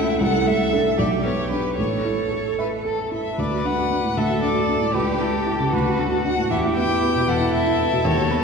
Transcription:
Already playing: C#2 A3 C#4 E4 A4 E5
0.20 C2 A4 F#5
0.47 A3 E5
0.73 D4 A4
0.98 B1 G4 D5
1.24 B3 C#5
1.51 D4 G4 B4
1.77 A1 A4 C#5
2.05 E4
2.32 A4
2.59 B4 E5
2.85 A4
3.12 E4 E5
3.38 D2 B4 D5
3.51 F#4
3.65 D4 F#5
3.78 F#4
3.91 D4
4.04 A2
4.16 D2 A4 E5
4.30 F#4
4.43 D4 D5
4.55 F#4
4.69 D4
4.81 A2
4.94 C#2 G4 B4
5.07 G4
5.21 E4 A4
5.34 G4
5.47 E4
5.60 C#3
5.73 D2 F#4 B4
5.86 F#4
5.99 D4 A4
6.12 F#4
6.25 D4 F#5
6.38 A2
6.51 E2 E4 G4 E5
6.64 E4
6.76 B3 G5
6.89 E4
7.02 B3
7.15 B2
7.28 E2 E4 A4 F#5
7.41 E4
7.54 B3 E5
7.67 E4
7.80 B3
7.92 B2
8.05 D#2 F#4 C#5
8.17 F#4
8.30 B3 B4

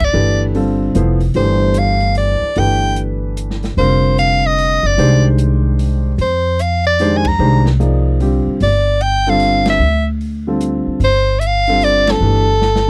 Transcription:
Already playing: G1
0.00 kick, ride
0.04 D5
0.13 G1 E3 A3 D4 G4 B4
0.55 D3 G3 C4 F4 A4, open hi-hat
0.95 F1 F3 B3 E4 A4 C5, closed hi-hat
1.20 open hi-hat
1.34 G1 E3 A3 D4 G4 C5, open hi-hat
1.74 closed hi-hat
1.79 F5
2.00 open hi-hat
2.15 D5, open hi-hat
2.42 muted upright bass stroke
2.55 G1 E3 A3 D4 G4 B4 G5, open hi-hat
2.96 closed hi-hat
3.37 closed hi-hat
3.50 snare
3.63 snare, open hi-hat
3.77 F1 D3 G3 C4 F4 A#4 C5, open hi-hat
4.18 F5, closed hi-hat
4.46 D#5
4.58 open hi-hat
4.83 F#1 D5
4.98 C2 D#3 G#3 D4 G4 C5, open hi-hat
5.38 closed hi-hat
5.79 open hi-hat
6.18 F2 C5, open hi-hat
6.59 F5, closed hi-hat
6.85 D5, open hi-hat
6.99 D#3 G#3 D4 G4 C5, open hi-hat
7.17 G#5
7.25 A#5, kick, ride
7.39 C2 D#3 G#3 D4 G4 C5
7.66 snare
7.80 F3 A#3 D#4 G#4 D5, closed hi-hat
8.20 D3 G3 C4 F4 G4, open hi-hat
8.47 muted upright bass stroke
8.60 G1 D5, open hi-hat
9.01 G5, closed hi-hat
9.26 D3 G3 C4 F4 A4 F5, open hi-hat
9.40 open hi-hat
9.66 snare, ride
9.70 E5
9.79 D2
10.21 open hi-hat
10.47 D3 G3 C4 F4 A4
10.61 closed hi-hat
10.87 muted upright bass stroke
11.00 G1, open hi-hat
11.04 C5
11.40 E5, closed hi-hat
11.47 F5
11.67 D3 G3 C4 F4 A4, open hi-hat
11.81 D5, open hi-hat
12.07 A4, snare, ride
12.21 G1 E3 A3 D4 G4 B4
12.62 snare
12.76 snare

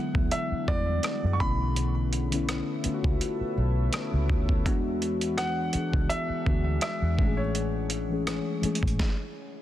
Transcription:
Already playing: D3 E3 F#3 G#3 B3 D4 G#4 F#5
0.00 E4
0.13 D2 D3 F#3 G#3 B3, kick
0.17 E4
0.31 E5, closed hi-hat
0.52 muted fingered electric bass stroke
0.66 E2 D3 F#3 G3 B3 D5, kick
0.70 E4
0.74 G#3
1.03 cross-stick, closed hi-hat
1.24 F#2
1.33 C#6
1.39 B1 D3 A3 B3 C#4 A4 B4 C#5 E5 B5, kick
1.43 E4
1.76 closed hi-hat
2.13 closed hi-hat
2.31 D3 A3 B3 C#4, closed hi-hat
2.35 E4
2.49 cross-stick, closed hi-hat
2.83 D3 A3 B3 C#4, muted fingered electric bass stroke, closed hi-hat
2.87 F4
2.94 F#4
3.04 C#2, kick
3.21 closed hi-hat
3.41 muted fingered electric bass stroke
3.58 B1
3.93 cross-stick, closed hi-hat
4.13 C#2
4.29 D2, kick
4.49 kick
4.64 E2 E3 G#3 B3 D4 G#4 F#5, kick, closed hi-hat
4.69 F#4
5.02 closed hi-hat
5.21 closed hi-hat
5.38 F#5, cross-stick, closed hi-hat
5.73 E3 G#3 B3 D4, muted fingered electric bass stroke, closed hi-hat
5.77 G#4
5.92 C#2 E3 G#3 B3 D4, kick
5.96 F#4
6.09 E5, closed hi-hat
6.30 muted fingered electric bass stroke
6.45 D2 E3 G#3 B3 D4, kick
6.49 F#4
6.81 E5, cross-stick, closed hi-hat
7.02 E2
7.17 A1 E3 G#3 A3 C#4 E4 C#5, kick
7.21 F#4
7.28 G#4
7.37 C#5
7.55 closed hi-hat
7.90 closed hi-hat
8.09 E3 G#3 A3 C#4
8.13 G#4
8.27 cross-stick, closed hi-hat
8.61 E3 G#3 A3 C#4, muted fingered electric bass stroke, closed hi-hat
8.66 G#4
8.75 closed hi-hat
8.83 A1, kick
8.87 closed hi-hat
8.99 kick, snare

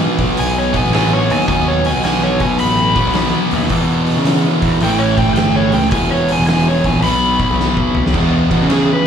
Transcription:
Already playing: B2 F#3 B3
0.18 B1, kick, open hi-hat
0.37 B1 G#5, open hi-hat
0.58 C#5
0.73 B2 F#3 B3 G#5, kick, open hi-hat
0.85 A1
0.93 B2 F#3 B3 G#5, snare, open hi-hat
1.13 C#5
1.30 D#2 G#5, open hi-hat
1.40 snare
1.48 D#2 B2 F#3 B3 G#5, kick, open hi-hat
1.68 C#5
1.85 G#5, open hi-hat
1.96 B1
2.04 G#5, snare, open hi-hat
2.23 C#5
2.40 B2 G#5, kick, open hi-hat
2.59 A1 B5, open hi-hat
2.96 B2 F#3 B3, kick, open hi-hat
3.07 B1
3.14 B2 F#3 B3, snare, open hi-hat
3.51 D#2, open hi-hat
3.62 snare
3.70 E2 B2 E3, kick, open hi-hat
4.07 snare, open hi-hat
4.17 C#3
4.25 snare, open hi-hat
4.62 E2, kick, open hi-hat
4.81 A1 A2 E3 A3 G5, open hi-hat
4.99 C#5
5.17 G5, kick, open hi-hat
5.28 G1
5.36 G5, snare, open hi-hat
5.56 C#5
5.72 C#2 G5, open hi-hat
5.91 E1 E2 B2 E3 G#5, kick, open hi-hat
6.11 C#5
6.28 G#5, snare, open hi-hat
6.40 E1
6.47 G#5, snare, open hi-hat
6.68 C#5
6.84 A#1 G#5, kick, open hi-hat
7.02 B1 B2 F#3 B3 B5, open hi-hat
7.39 kick, open hi-hat
7.50 B1
7.60 snare
7.77 kick
7.95 B1, mid tom
8.06 snare
8.14 E2 B2, kick, crash
8.51 E2 B2, kick, ride
8.61 C#3
8.69 E2 C#3, snare, ride
8.73 G#4
8.93 B4

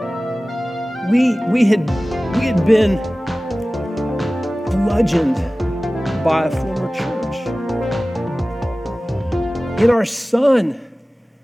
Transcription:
Already playing: C3 F3 F4
0.02 A#2 A#3 C4 F4 A#4 E5
0.48 F5
0.95 G5
1.18 F5
1.41 A#3 C4 F4 A#4
1.87 F1 F3 A3 C4 F4 A4 C5 A5, kick, closed hi-hat, crash, impact
2.11 F1 F3 A3 C4 F4 G4, closed hi-hat
2.22 F1 E4
2.34 F1, snare, closed hi-hat, mid tom
2.57 F2 D4, closed hi-hat
2.81 F1 C4, kick, closed hi-hat
3.04 F1, closed hi-hat
3.27 F1, snare, closed hi-hat
3.50 G1 A#3, closed hi-hat
3.74 D2 F3 A3 D4 F4 A4 D5, closed hi-hat
3.97 D2 F3 A3 D4 F4, closed hi-hat
4.08 D2 C4
4.20 D2, snare, closed hi-hat, mid tom
4.43 D3 D4, closed hi-hat
4.67 D2 F4, kick, closed hi-hat
4.90 D2, kick, closed hi-hat
5.13 D2, snare, closed hi-hat
5.37 E2, kick, closed hi-hat
5.60 C2 F3 A3 C4 F4 C5, kick, closed hi-hat
5.83 C2 F3 A3 C4 F4 G4, closed hi-hat
5.95 C2 E4
6.06 C2, snare, closed hi-hat, mid tom
6.29 C3 D4, closed hi-hat
6.53 C2 C4, kick, closed hi-hat
6.76 C2, closed hi-hat
6.99 C2, snare, closed hi-hat
7.23 D2, closed hi-hat
7.46 A#1 F3 A#3 C4 F4 A#4 A#5, closed hi-hat
7.69 A#1 F3 A#3 C4 F4, closed hi-hat, cowbell
7.81 A#1 C4
7.92 A#1, snare, closed hi-hat, mid tom
8.15 A#2 D4, closed hi-hat, cowbell
8.27 mid tom
8.39 A#1 F4, kick, closed hi-hat
8.62 A#1, kick, closed hi-hat, cowbell
8.85 A#1, closed hi-hat, high tom
9.09 C2, closed hi-hat, mid tom
9.20 floor tom
9.32 F1 F3 A3 C4 F4 A4 A5, kick, closed hi-hat
9.55 F1 F3 A3 C4 F4, closed hi-hat
9.67 F1
9.78 F1, snare, closed hi-hat, mid tom

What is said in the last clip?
We, we, had, we had been bludgeoned by a former church. And our son